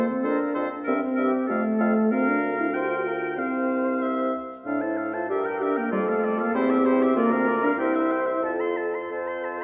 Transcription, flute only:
0.00 0.20 C5 medium
0.25 0.56 A#4 medium
0.57 0.64 A4 soft
0.87 0.94 A#4 medium
1.19 1.49 G4 medium
1.50 2.11 A4 medium
2.12 2.73 A#4 medium
2.74 3.05 C5 medium
3.06 3.13 A#4 soft
3.37 4.32 C5 medium
5.31 5.95 A#4 medium
5.94 6.57 A4 medium
6.55 7.18 G4 medium
7.17 7.79 A#4 medium
7.80 8.45 C5 medium
8.43 9.04 A4 soft
9.11 9.63 C5 medium

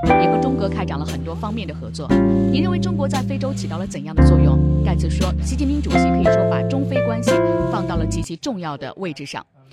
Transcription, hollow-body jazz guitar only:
0.03 2.09 E3 soft
0.07 2.10 B3 soft
0.07 2.11 D4 soft
0.07 2.09 B4 medium
0.07 2.09 D5 medium
0.07 2.09 G5 medium
0.14 2.15 G4 soft
2.10 4.18 G3 soft
2.10 4.18 C#4 soft
2.10 4.18 F4 soft
4.18 8.24 D3 soft
4.18 5.91 F3 soft
4.18 5.93 C4 soft
5.92 8.24 F3 soft
5.92 6.27 C4 soft
5.92 6.25 F5 medium
6.26 7.30 A4 soft
6.26 7.27 C5 soft
6.26 6.91 E5 medium
6.96 7.28 D5 medium
7.28 8.24 E4 medium
7.28 8.24 F4 medium
7.28 8.24 C5 medium

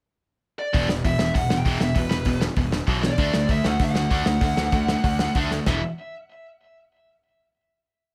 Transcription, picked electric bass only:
0.74 0.85 E1 medium
0.89 1.00 E1 medium
1.05 1.15 E1 medium
1.19 1.30 E1 medium
1.35 1.46 E1 medium
1.50 1.61 E1 medium
1.66 1.76 E1 medium
1.81 1.92 E1 loud
1.96 2.07 E1 medium
2.11 2.22 E1 medium
2.25 2.48 E1 medium
2.57 2.79 E1 medium
2.87 3.09 B1 medium
3.18 3.29 D2 loud
3.34 3.45 D2 loud
3.49 3.60 D2 medium
3.66 3.76 D2 loud
3.80 3.91 D2 medium
3.94 4.06 D2 medium
4.11 4.22 D2 medium
4.26 4.37 D2 medium
4.41 4.53 D2 loud
4.58 4.69 D2 medium
4.72 4.95 D2 medium
5.04 5.26 D2 loud
5.36 5.58 D2 medium
5.67 5.81 E1 loud

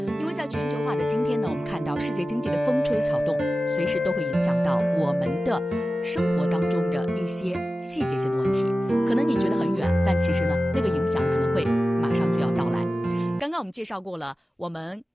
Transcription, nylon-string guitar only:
0.00 0.50 C#3 soft
0.00 0.36 G3 soft
0.07 0.53 A3 soft
0.53 2.41 D3 soft
1.00 1.75 D4 soft
1.47 2.26 A3 soft
1.96 2.74 D4 soft
2.46 4.29 D3 soft
2.93 3.67 A3 soft
3.39 4.14 D4 soft
3.86 4.33 A3 soft
4.33 6.13 F3 soft
4.79 5.53 A3 soft
5.26 5.99 F4 soft
5.71 6.44 A3 soft
6.17 7.96 F3 soft
6.62 7.36 F4 soft
7.08 7.82 A3 soft
7.55 8.00 F4 soft
8.00 9.79 C3 medium
8.45 9.17 G3 soft
8.89 9.64 A#3 soft
9.36 9.83 G3 soft
9.83 11.61 F2 medium
10.28 11.01 C3 soft
10.74 11.47 A3 soft
11.18 11.65 C3 soft
11.65 13.40 A#2 medium
12.10 12.85 F3 soft
12.56 13.34 A3 soft
13.04 13.40 F3 soft

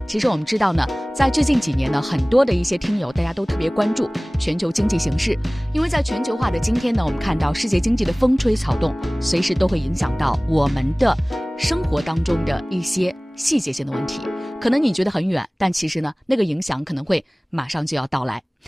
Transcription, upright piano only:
0.00 0.56 B3 medium
0.00 0.56 D#4 medium
0.00 0.57 F#4 medium
0.00 0.57 A#4 medium
0.87 1.14 B3 medium
0.87 1.14 D#4 medium
0.87 1.15 F#4 medium
0.87 1.15 A#4 medium
1.19 1.85 B3 medium
1.19 1.85 D#4 medium
1.19 1.86 F#4 medium
1.19 1.86 A#4 medium
1.84 2.91 A3 medium
1.84 2.91 C#4 medium
1.84 2.92 E4 medium
1.84 2.92 G#4 medium
3.48 3.75 A3 medium
3.48 3.75 C#4 medium
3.48 3.76 E4 medium
3.48 3.76 G#4 medium
3.79 4.57 A3 medium
3.79 4.57 C#4 medium
3.79 4.58 E4 medium
3.79 4.58 G#4 medium
4.78 5.78 B3 medium
4.78 5.78 D#4 medium
4.78 5.79 F#4 medium
4.78 5.79 A#4 medium
6.08 6.35 B3 medium
6.08 6.36 D#4 medium
6.08 6.36 F#4 medium
6.08 6.37 A#4 medium
6.41 7.07 B3 medium
6.41 7.07 D#4 medium
6.41 7.08 F#4 medium
6.41 7.08 A#4 medium
7.06 8.13 A3 medium
7.06 8.13 C#4 medium
7.06 8.14 E4 medium
7.06 8.14 G#4 medium
8.70 8.97 A3 medium
8.70 8.97 C#4 medium
8.70 8.98 E4 medium
8.70 8.98 G#4 medium
9.01 9.78 A3 medium
9.01 9.79 C#4 medium
9.01 9.79 E4 medium
9.01 9.80 G#4 medium
10.00 11.00 B3 medium
10.00 11.00 D#4 medium
10.00 11.01 F#4 medium
10.00 11.01 A#4 medium
11.30 11.57 B3 medium
11.30 11.58 D#4 medium
11.30 11.58 F#4 medium
11.30 11.59 A#4 medium
11.63 12.28 B3 medium
11.63 12.29 D#4 medium
11.63 12.29 F#4 medium
11.63 12.30 A#4 medium
12.28 13.34 A3 medium
12.28 13.35 C#4 medium
12.28 13.35 E4 medium
12.28 13.36 G#4 medium
13.92 14.18 A3 medium
13.92 14.19 C#4 medium
13.92 14.19 E4 medium
13.92 14.20 G#4 medium
14.23 14.96 A3 medium
14.23 14.96 C#4 medium
14.23 14.96 E4 medium
14.23 14.96 G#4 medium

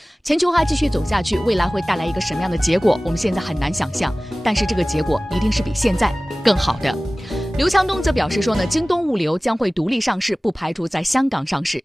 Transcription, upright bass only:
0.58 1.01 G#1 medium
1.08 1.29 D#2 medium
1.32 1.98 D#2 medium
2.08 2.51 A#1 medium
2.57 3.01 B1 medium
3.07 3.29 F#2 medium
3.32 3.97 F#2 medium
4.07 4.50 B2 medium
4.56 5.00 C#2 medium
5.06 5.28 G#1 medium
5.31 5.96 G#1 medium
6.06 6.49 C#3 medium
6.56 6.99 D#2 medium
7.05 7.27 A#1 medium
7.31 7.96 A#1 medium
8.04 8.49 D#2 medium
8.55 8.78 G#1 medium

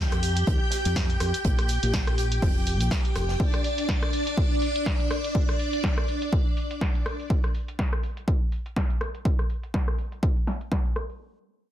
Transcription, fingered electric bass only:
0.12 0.43 F2 medium
0.47 0.58 D#2 medium
0.85 1.16 F2 medium
1.20 1.31 F2 medium
1.45 1.78 A#1 loud
1.83 2.01 A#1 loud
2.07 2.38 A#1 medium
2.42 2.80 F1 loud
2.80 2.88 A#1 medium
3.15 3.35 F1 medium

